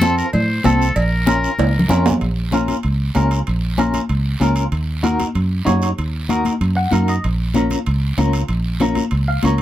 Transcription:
Already playing: fingered electric bass F2, muted trumpet A4
0.02 clean electric guitar C4 F4 A4, cowbell, high conga, short guiro
0.17 muted trumpet A#4, short guiro
0.33 fingered electric bass A2, muted trumpet C5, cowbell, high conga, low conga, long guiro
0.64 fingered electric bass C2, clean electric guitar C4 F4 A4, muted trumpet A4, cowbell, high conga, short guiro
0.82 short guiro
0.95 fingered electric bass A#1, muted trumpet A#4, cowbell, high conga, long guiro
1.27 clean electric guitar C#4 F4 A#4, cowbell, high conga, short guiro
1.44 short guiro
1.59 fingered electric bass C#2, cowbell, high conga, high timbale, long guiro
1.79 low conga
1.89 fingered electric bass F2, clean electric guitar C#4 F4 A#4, cowbell, low conga, low timbale, short guiro
2.06 low timbale, short guiro
2.10 low conga
2.21 fingered electric bass A#1, high timbale, long guiro
2.52 clean electric guitar C#4 F4 A#4, high conga, high timbale, short guiro
2.68 high conga, high timbale, short guiro
2.83 fingered electric bass C#2, high timbale, long guiro
3.15 fingered electric bass C#2, clean electric guitar C#4 F4 A#4, high conga, high timbale, low timbale, short guiro
3.31 high timbale, short guiro
3.47 fingered electric bass A#1, high timbale, long guiro
3.78 clean electric guitar C#4 F4 A#4, high conga, high timbale, short guiro
3.94 high conga, high timbale, short guiro
4.09 fingered electric bass C#2, high timbale, long guiro
4.41 fingered electric bass C#2, clean electric guitar C#4 F4 A#4, high conga, high timbale, short guiro
4.56 high timbale, short guiro
4.72 fingered electric bass D#2, high timbale, long guiro
5.03 clean electric guitar D#4 F#4 A#4, high conga, high timbale, short guiro
5.19 high conga, high timbale, short guiro
5.35 fingered electric bass F#2, high timbale, long guiro
5.65 fingered electric bass F#2, clean electric guitar D#4 F#4 C#5, high conga, high timbale, low timbale, short guiro
5.82 high timbale, short guiro
5.98 fingered electric bass D#2, high timbale, long guiro
6.29 clean electric guitar D#4 F#4 A#4, high conga, high timbale, short guiro
6.45 high conga, high timbale, short guiro
6.61 fingered electric bass F#2, high timbale, long guiro
6.77 clean electric guitar F#5
6.91 fingered electric bass F#2, clean electric guitar D#4 F#4 A#4 F5, high conga, high timbale, short guiro
7.08 clean electric guitar D#5, high timbale, short guiro
7.24 fingered electric bass A#1, high timbale, long guiro
7.54 clean electric guitar C#4 F4 A#4, high conga, high timbale, short guiro
7.71 high conga, high timbale, short guiro
7.86 fingered electric bass C#2, high timbale, long guiro
8.18 fingered electric bass C#2, clean electric guitar C#4 F4 A#4, high conga, high timbale, short guiro
8.33 high timbale, short guiro
8.48 fingered electric bass A#1, high timbale, long guiro
8.80 clean electric guitar C#4 F4 A#4, high conga, high timbale, short guiro
8.95 high conga, high timbale, short guiro
9.11 fingered electric bass C#2, high timbale, long guiro
9.28 clean electric guitar F5
9.43 fingered electric bass C#2, clean electric guitar C#4 F4 A#4 C#5, high conga, high timbale, short guiro
9.58 high timbale

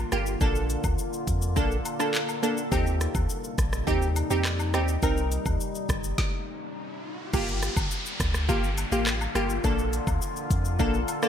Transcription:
Already playing: ambient pad D3 G3 A#3 F4
0.12 sub bass G1, synth stab A#3 F4 G4, cross-stick, closed hi-hat, cabasa, shaker
0.26 shaker
0.41 sub bass A#1, synth stab A#3 D4 A4, ambient pad A4, kick, high woodblock, shaker
0.55 shaker
0.70 closed hi-hat, cabasa, shaker
0.84 sub bass D2, kick, high woodblock, shaker
0.98 shaker
1.13 shaker
1.27 sub bass F2, kick, closed hi-hat, cabasa, shaker
1.42 shaker
1.56 sub bass A#1, synth stab A#3 D4 A4, kick, shaker
1.72 shaker
1.85 closed hi-hat, cabasa, high woodblock, shaker
1.99 synth stab A#3 D4 A4, cross-stick, shaker
2.14 clap, shaker
2.29 high woodblock, shaker
2.43 synth stab A#3 D4 A4, closed hi-hat, cabasa, shaker
2.58 shaker
2.72 sub bass D#2, ambient pad C3 G3 D#4, synth stab C4 D#4 G4, kick, high woodblock, shaker
2.87 shaker
3.01 cross-stick, closed hi-hat, cabasa, shaker
3.15 sub bass D#2, kick, high woodblock, shaker
3.29 shaker
3.44 shaker
3.58 sub bass A#1, kick, cross-stick, closed hi-hat, cabasa, shaker
3.73 cross-stick, shaker
3.87 sub bass D#2, synth stab C4 D#4 G4, kick, shaker
4.02 shaker
4.16 closed hi-hat, cabasa, high woodblock, shaker
4.30 sub bass F2, synth stab C4 D#4 G4, shaker
4.45 cross-stick, clap, shaker
4.59 high woodblock, shaker
4.74 sub bass D#2, synth stab C4 D#4 G4, cross-stick, closed hi-hat, cabasa, shaker
4.88 shaker
5.03 sub bass C2, synth stab C4 D#4 A#4, kick, riser, high woodblock, shaker
5.17 shaker
5.31 closed hi-hat, cabasa, shaker
5.46 sub bass D#2, kick, high woodblock, shaker
5.60 shaker
5.75 shaker
5.89 sub bass G1, kick, cross-stick, closed hi-hat, cabasa, shaker
6.04 shaker
6.18 kick, snare
7.33 sub bass G1, ambient pad D3 G3 A#3 F4, synth stab A#3 F4 G4, kick, crash, downlifter, high woodblock, shaker
7.48 shaker
7.62 cross-stick, closed hi-hat, cabasa, shaker
7.77 sub bass G1, kick, high woodblock, shaker
7.91 shaker
8.06 shaker
8.20 sub bass D2, kick, cross-stick, closed hi-hat, cabasa, shaker
8.34 cross-stick, shaker
8.49 sub bass G1, synth stab A#3 F4 G4, kick, high woodblock, shaker
8.64 shaker
8.78 closed hi-hat, cabasa, high woodblock, shaker
8.92 sub bass A1, synth stab A#3 F4 G4, shaker
9.07 cross-stick, clap, shaker
9.21 high woodblock, shaker
9.35 sub bass G1, synth stab A#3 F4 G4, cross-stick, closed hi-hat, cabasa, shaker
9.50 shaker
9.64 sub bass A#1, synth stab A#3 D4 A4, ambient pad A4, kick, high woodblock, shaker
9.79 shaker
9.93 closed hi-hat, cabasa, shaker
10.07 sub bass D2, kick, high woodblock, shaker
10.22 shaker
10.37 shaker
10.50 sub bass F2, kick, closed hi-hat, cabasa, shaker
10.65 shaker
10.79 sub bass A#1, synth stab A#3 D4 A4, kick, high woodblock, shaker
10.94 shaker
11.08 closed hi-hat, cabasa, high woodblock, shaker
11.22 synth stab A#3 D4 A4, cross-stick, shaker

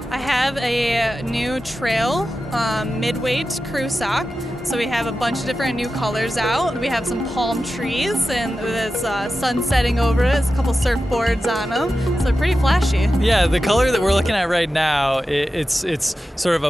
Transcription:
Already playing: ambient pad C3 D#3 G3 D#4, synth texture F4 F5
0.02 cabasa
0.20 cabasa
0.33 cabasa
0.65 cabasa
0.82 cabasa
0.96 cabasa
1.27 cabasa
1.46 cabasa
1.59 cabasa
1.90 cabasa
2.08 cabasa
2.21 cabasa
2.52 cabasa
2.71 cabasa
2.84 cabasa
3.15 cabasa
3.33 cabasa
3.47 cabasa
3.78 cabasa
3.96 cabasa
4.09 cabasa
4.40 cabasa
4.58 cabasa
4.70 ambient pad F3 G#3 D4, synth pluck C4, cabasa
5.01 synth pluck D4, cabasa
5.21 cabasa
5.33 synth pluck C4, cabasa
5.64 synth pluck C4, cabasa
5.83 cabasa
5.95 synth pluck C4, cabasa
6.13 synth pluck G4
6.27 cabasa
6.44 synth pluck A#4, cabasa
6.59 cabasa
6.75 synth pluck A#4
6.90 cabasa
7.07 synth pluck F4, cabasa
7.20 synth pluck C4, ambient pad C4, cabasa
7.51 synth pluck D4, cabasa
7.71 cabasa
7.83 synth pluck C4, cabasa
8.14 synth pluck C4, cabasa
8.33 cabasa
8.45 synth pluck C4, cabasa
8.64 synth pluck G4
8.78 cabasa
8.95 synth pluck A#4, cabasa
9.09 cabasa
9.26 synth pluck A#4
9.40 cabasa
9.57 synth pluck F4, cabasa
9.70 upright bass C2, ambient pad C3 D#3 G3 D#4, synth pluck C4, synth texture F4 F5, kick, cabasa
9.89 high bongo, cabasa
10.02 synth pluck D4, cabasa
10.20 high bongo, low conga, cabasa
10.33 synth pluck C4, cross-stick, cabasa
10.64 synth pluck C4, cabasa
10.82 kick, cabasa, claves
10.95 upright bass G1, synth pluck C4, high conga, cabasa
11.13 synth pluck G4, high bongo
11.26 kick, low conga, cabasa, claves
11.44 synth pluck A#4, cross-stick, high bongo, cabasa
11.58 cabasa
11.75 synth pluck A#4, high bongo, cabasa, claves
11.89 upright bass C2, high conga, cabasa
12.07 synth pluck F4, cabasa
12.20 upright bass C2, synth pluck C4, kick, cabasa
12.38 high bongo, cabasa
12.51 synth pluck D4, cabasa
12.70 high bongo, high conga, low conga, cabasa
12.82 synth pluck C4, cross-stick, cabasa
13.13 synth pluck C4, low conga, cabasa
13.32 kick, cabasa, claves
13.45 synth pluck C4, kick, cabasa
13.63 synth pluck G4, high conga
13.77 kick, high bongo, cabasa
13.94 synth pluck A#4, cross-stick, cabasa, claves
14.08 upright bass D#2, high conga, cabasa
14.25 synth pluck A#4, high bongo, cabasa

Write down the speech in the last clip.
I have a new trail um, mid-weight crew sock. So we have a bunch of different new colors out. We have some palm trees, and there's uh, sun setting over it. There's a couple surfboards on them, so they're pretty flashy. Yeah, the color that we're looking at right now, it, it's it's sort of a